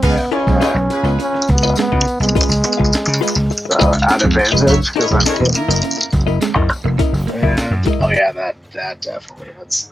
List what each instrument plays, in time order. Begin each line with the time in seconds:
0.03 slap bass C#2, trombone B3, clean electric guitar C#4, horn section G#4 B4 F5, kick, closed hi-hat, crash, tambourine
0.17 tambourine
0.32 trombone C#4, hollow-body jazz guitar F4 B4 D#5, horn section F4 G#4 C#5, muted clean electric guitar stroke, closed hi-hat
0.47 slap bass B1, clean electric guitar G#3, kick, snare, tambourine
0.60 hollow-body jazz guitar F4 B4 D#5, horn section F4 G#4 C#5, snare, closed hi-hat, tambourine
0.74 slap bass B1, clean electric guitar B3
0.90 horn section F4 G#4 B4, muted hollow-body jazz guitar stroke, muted clean electric guitar stroke, closed hi-hat, tambourine
1.03 slap bass C#2, clean electric guitar B3, hollow-body jazz guitar F4 B4 D#5, snare, tambourine
1.19 clean electric guitar C#4, trombone C#4, muted hollow-body jazz guitar stroke, closed hi-hat, tambourine
1.34 muted hollow-body jazz guitar stroke, snare
1.47 slap bass C#2, trombone B3, muted clean electric guitar stroke, kick, snare, closed hi-hat, tambourine
1.62 clean electric guitar B3, hollow-body jazz guitar F4 B4 D#5, tambourine
1.75 clean electric guitar G#3, trombone B3, snare, closed hi-hat, tambourine
1.92 slap bass C#3, hollow-body jazz guitar F4 B4 D#5, muted clean electric guitar stroke, kick
2.06 muted hollow-body jazz guitar stroke, closed hi-hat, tambourine
2.20 slap bass C2, trombone G#3, clean electric guitar B3, muted hollow-body jazz guitar stroke, tambourine
2.35 clean electric guitar C#4, hollow-body jazz guitar F4 B4 D#5, kick, closed hi-hat, tambourine
2.49 slap bass C#2, muted hollow-body jazz guitar stroke, snare, tambourine
2.64 clean electric guitar B3, muted hollow-body jazz guitar stroke, closed hi-hat
2.77 slap bass C#2, hollow-body jazz guitar F4 B4 F5, muted clean electric guitar stroke, kick
2.93 muted slap bass stroke, snare, closed hi-hat, tambourine
3.08 slap bass C#3, muted hollow-body jazz guitar stroke
3.21 clean electric guitar G#3, hollow-body jazz guitar F4 B4 D#5, closed hi-hat, tambourine
3.36 slap bass C#2, snare
3.51 muted hollow-body jazz guitar stroke, closed hi-hat, tambourine
3.65 muted hollow-body jazz guitar stroke
3.79 slap bass C#2, clean electric guitar F3, hollow-body jazz guitar F4 B4 D#5, kick, closed hi-hat, tambourine
3.96 snare
4.08 muted hollow-body jazz guitar stroke, muted slap bass stroke, snare, closed hi-hat, tambourine
4.23 slap bass F2, clean electric guitar G#3, muted hollow-body jazz guitar stroke, kick
4.39 muted clean electric guitar stroke, closed hi-hat, tambourine
4.52 slap bass F1, clean electric guitar G#3, hollow-body jazz guitar F4 B4 D#5, tambourine
4.67 slap bass F#1, clean electric guitar F#3, horn section A#4 C#5 E5, kick, closed hi-hat, tambourine
4.82 tambourine
4.96 hollow-body jazz guitar E4 A#4 D#5, horn section G#4 A#4 C#5, muted clean electric guitar stroke, closed hi-hat
5.11 slap bass E1, clean electric guitar G#3, kick, snare
5.25 hollow-body jazz guitar E4 A#4 D#5, horn section G#4 A#4 C#5, snare, closed hi-hat, tambourine
5.40 slap bass E1, clean electric guitar A#3
5.54 horn section A#3 E4 A#4, muted clean electric guitar stroke, muted hollow-body jazz guitar stroke, closed hi-hat, tambourine
5.68 slap bass F#1, clean electric guitar A#3, hollow-body jazz guitar E4 A#4 D#5, snare, tambourine
5.83 clean electric guitar C#4, muted hollow-body jazz guitar stroke, closed hi-hat, tambourine
5.97 muted hollow-body jazz guitar stroke, snare
6.12 slap bass F#1, muted clean electric guitar stroke, kick, snare, closed hi-hat, tambourine
6.27 clean electric guitar A#3, hollow-body jazz guitar E4 A#4 D#5, tambourine
6.41 clean electric guitar G#3, muted hollow-body jazz guitar stroke, snare, closed hi-hat, tambourine
6.55 slap bass F#2, hollow-body jazz guitar E4 A#4 D#5, muted clean electric guitar stroke, kick
6.70 muted hollow-body jazz guitar stroke, closed hi-hat, tambourine
6.84 slap bass F1, clean electric guitar A#3, muted hollow-body jazz guitar stroke
6.98 clean electric guitar C#4, hollow-body jazz guitar E4 A#4 D#5, kick, closed hi-hat, tambourine
7.13 slap bass F#1, muted hollow-body jazz guitar stroke, snare, tambourine
7.27 clean electric guitar A#3, muted hollow-body jazz guitar stroke, closed hi-hat
7.42 slap bass F#1, hollow-body jazz guitar E4 A#4 E5, muted clean electric guitar stroke, kick
7.56 muted slap bass stroke, snare, closed hi-hat, tambourine
7.71 slap bass F#2, muted hollow-body jazz guitar stroke
7.85 clean electric guitar G#3, hollow-body jazz guitar E4 A#4 D#5, kick, closed hi-hat, tambourine
8.00 slap bass F#1, muted hollow-body jazz guitar stroke, snare, tambourine
8.14 muted hollow-body jazz guitar stroke, closed hi-hat, tambourine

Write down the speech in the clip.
Yeah. All right. Yeah. So at advantage because I'm hitting. And oh yeah, that that definitely hits.